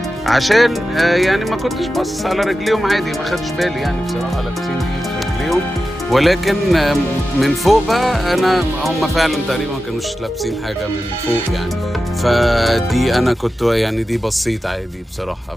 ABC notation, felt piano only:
X:1
M:4/4
L:1/8
Q:1/4=126
K:Fm
V:1 name="Felt piano"
E C E, G, E, C E C | E, A, E, E A e E, e | F, F A F F, A, F, F | A F F, A, F, F A F |
E, G, E, C E C E, G, | z8 | F, A, F, F A F F, A, |]